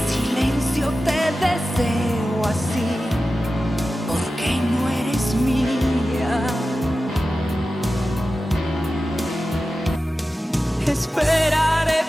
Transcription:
Already playing: C3 G3 C4 E4
1.22 G2 D3 G3 B3 D4
2.68 A2 E3 A3 C#4 E4
4.15 D3 A3 D4 F#4
5.62 C3 G3 C4 E4
7.08 G2 D3 G3 B3 D4
8.54 A2 E3 A3 C#4 E4
9.26 E3 G#3 B3 E4

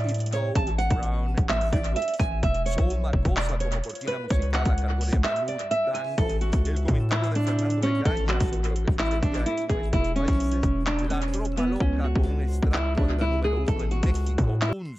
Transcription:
Already playing: A2 D5
0.09 closed hi-hat
0.14 closed hi-hat
0.20 closed hi-hat
0.26 closed hi-hat
0.33 C#5, closed hi-hat
0.55 A1 A5, kick, closed hi-hat
0.67 closed hi-hat
0.78 F#5, closed hi-hat
0.90 A1, kick, closed hi-hat
1.03 closed hi-hat
1.38 A1, kick, closed hi-hat
1.49 E5, clap, closed hi-hat
1.61 closed hi-hat
1.72 A1 D5, kick, closed hi-hat
1.84 closed hi-hat
1.96 E5, closed hi-hat
2.02 closed hi-hat
2.08 closed hi-hat
2.14 closed hi-hat
2.19 A1 G#5, kick, closed hi-hat
2.43 E1 E5, kick, closed hi-hat
2.54 closed hi-hat
2.66 C#5, closed hi-hat
2.78 B1, kick, closed hi-hat
2.90 closed hi-hat
3.13 E1, kick
3.25 E1, kick, closed hi-hat
3.37 D5, clap, closed hi-hat
3.49 closed hi-hat
3.60 C#5, closed hi-hat
3.72 closed hi-hat
3.84 closed hi-hat
3.89 closed hi-hat
3.95 closed hi-hat
4.01 closed hi-hat
4.07 B4, closed hi-hat
4.30 C#2 C#5, kick, closed hi-hat
4.42 closed hi-hat
4.54 F#5, clap, closed hi-hat
4.65 C#2, kick, closed hi-hat
4.78 closed hi-hat
5.01 open hi-hat
5.13 C#2, kick
5.24 E5, clap, closed hi-hat
5.36 closed hi-hat
5.48 D5, closed hi-hat
5.59 closed hi-hat
5.71 E5, closed hi-hat
5.94 G#5, closed hi-hat
6.18 A1 A4, kick, closed hi-hat
6.29 closed hi-hat
6.41 F#4, closed hi-hat
6.53 C#2, kick, closed hi-hat
6.65 closed hi-hat
6.76 closed hi-hat
6.88 A2, kick, closed hi-hat
7.12 E4, clap, closed hi-hat
7.24 closed hi-hat
7.35 D4, closed hi-hat
7.47 closed hi-hat
7.59 closed hi-hat
7.70 closed hi-hat
7.83 C#4, closed hi-hat
8.05 A1 A4, kick, closed hi-hat
8.17 closed hi-hat
8.28 F#4, clap, closed hi-hat
8.40 A1, kick, closed hi-hat
8.53 closed hi-hat
8.64 closed hi-hat
8.76 closed hi-hat
8.88 A1, kick
8.99 E4, clap, closed hi-hat
9.11 closed hi-hat
9.22 A1 D4, kick, closed hi-hat
9.34 closed hi-hat
9.46 E4, closed hi-hat
9.58 closed hi-hat
9.69 A1 G#4, kick, closed hi-hat
9.93 E1 E4, kick, closed hi-hat
10.04 closed hi-hat
10.16 C#4, closed hi-hat
10.28 B1, kick, closed hi-hat
10.40 closed hi-hat
10.51 closed hi-hat
10.63 E1, kick, closed hi-hat
10.87 D4, clap, closed hi-hat
10.99 closed hi-hat
11.10 C#4, closed hi-hat
11.22 closed hi-hat
11.34 closed hi-hat
11.45 closed hi-hat
11.57 B3, closed hi-hat
11.80 C#2 C#4, kick
12.04 F#4
12.16 C#2, kick
12.63 C#2, kick
12.74 E4, clap
12.98 C#2 D4, kick
13.21 E4
13.44 G#4
13.68 A1 A4, kick, closed hi-hat
13.79 closed hi-hat
13.91 F#4, closed hi-hat
14.03 C#2, kick, closed hi-hat
14.15 closed hi-hat
14.27 closed hi-hat
14.38 A2, kick, closed hi-hat
14.62 E4, clap, closed hi-hat

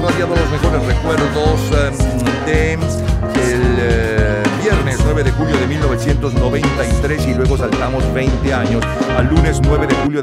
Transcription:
Already playing: G1 D#3
0.08 A#3 F4 G4 D#5, finger snap, snare, closed hi-hat
0.23 D#4 G4 F5
0.36 G1 A#3 F4 G4 D#5, kick, snare, closed hi-hat
0.63 G#1 G#2 C4 G#4 D#5, kick, closed hi-hat
0.90 kick, closed hi-hat
1.05 C4 G#4 D#5
1.17 D#2 D#4 G#4 C5 D#5, finger snap, snare, closed hi-hat
1.45 G#2 C4 G#4 C5, kick, snare, closed hi-hat
1.72 kick, closed hi-hat
1.99 G#1 C4 G#4 D#5, kick, closed hi-hat
2.26 D#1 D#4 G#4 C5 D#5, finger snap, snare, closed hi-hat
2.40 C4 G#4 F5
2.54 E1, kick, closed hi-hat
2.81 F1 A3 F4 D#5, closed hi-hat
3.08 kick, closed hi-hat
3.22 A3 F4 D#5
3.35 C2 C4 F4 A4 D#5, finger snap, snare, closed hi-hat
3.62 F2 A3 F4 G4, kick, closed hi-hat
3.90 kick, closed hi-hat
4.16 A2 A3 F4 D#5, kick, closed hi-hat
4.45 C4 F4 A4 D#5, finger snap, snare, closed hi-hat
4.58 A3 F4 G4
4.72 A1 C4 F4 A4 D#5, kick, closed hi-hat
4.98 A#1 A#2 A#3 F4 C#5, kick, closed hi-hat
5.26 kick, closed hi-hat
5.40 A#3 F4 C#5
5.54 F2 C#4 F4 A#4 C#5, finger snap, snare, closed hi-hat
5.80 A#2 A#3 F4 C#5, kick, closed hi-hat
6.09 kick, closed hi-hat
6.35 A#1 A#3 F4 C#5, kick, closed hi-hat
6.63 C#2 C#4 F4 A#4 C#5, finger snap, snare, closed hi-hat
6.76 A#3 F4 C#5
6.91 D2, kick, open hi-hat
7.17 D#2 D#3 A#3 G4 D#5, closed hi-hat
7.45 kick, closed hi-hat
7.59 A#3 G4 C5
7.72 A#1 D#4 G4 A#4 D#5, finger snap, snare, closed hi-hat
8.00 D#3 A#3 G4 D#5, kick, snare, closed hi-hat
8.27 kick, snare
8.41 D#2
8.46 snare
8.54 G2 A#3 G4 D#5
8.64 A#1, snare
8.81 C2 D#4 G4 A#4 D#5, finger snap
8.95 A#3 G4 D#5 F5
9.00 snare
9.09 C2 D#4 G4 A#4 D#5
9.18 floor tom
9.37 C#2 C#3 C#4 F4 G#4 F5, kick, closed hi-hat
9.63 D#3 C4 D#4, kick, closed hi-hat
9.78 C#4 F4 G#4 F5
9.90 G#1 C#3 G#3 C#4 F4 G#4 C#5, finger snap, snare, closed hi-hat

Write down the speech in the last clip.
radiado, los mejores recuerdos eh, de el eh, viernes 9 de julio de 1993 y luego saltamos 20 años al lunes 9 de julio